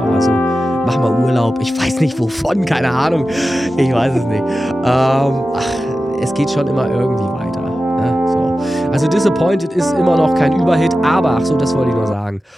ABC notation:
X:1
M:3/4
L:1/16
Q:1/4=74
K:F
V:1 name="Trumpet"
G4 F4 z4 | A8 B4 | c12- | c8- c2 z2 |
c12 |]
V:2 name="Flugelhorn"
C8- C2 z2 | F8 G4- | G12 | A8 B2 z2 |
A12 |]
V:3 name="French horn"
A,2 z2 A,2 C4 E2 | A4 F4 G2 F2 | A4 G4 A2 G2 | F4 A2 F2 A2 G2 |
A6 z2 F4 |]
V:4 name="Trombone"
F,2 z8 z2 | F,2 A,4 C2 D4 | C B,3 A,2 G,2 G,4 | A,2 C4 D2 E3 z |
D C3 B,2 A,2 A,4 |]
V:5 name="Tuba" clef=bass
F,,4 z8 | F,,12 | E,,12 | F,,8 C,,2 z2 |
F,,12 |]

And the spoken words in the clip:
oder so. Mach mal Urlaub. Ich weiß nicht wovon, keine Ahnung. Ich weiß es nicht. Ähm, ach, es geht schon immer irgendwie weiter. Ne? So. Also Disappointed ist immer noch kein Überhit, aber, ach so, das wollte ich noch sagen.